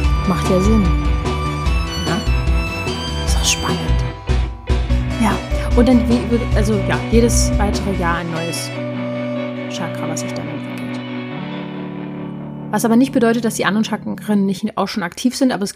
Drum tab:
CC |--------|--------|-----x-x|--------|
RD |xxxxxxxx|xxxxxxxx|xxxx----|--------|
HH |p------o|p------o|p-------|xxxxxxxo|
SD |--o---o-|--o--oo-|--o--o-o|--o---o-|
BD |o--ooo--|o--oo---|o--o-o-o|o--oo---|

CC |--------|--------|--------|--------|
RD |--------|--------|--------|--------|
HH |xxxxxxxo|--------|--------|--------|
SD |--o---o-|--------|--------|--------|
BD |o--ooo--|--------|--------|--------|

CC |--------|
RD |--------|
HH |--------|
SD |--------|
BD |--------|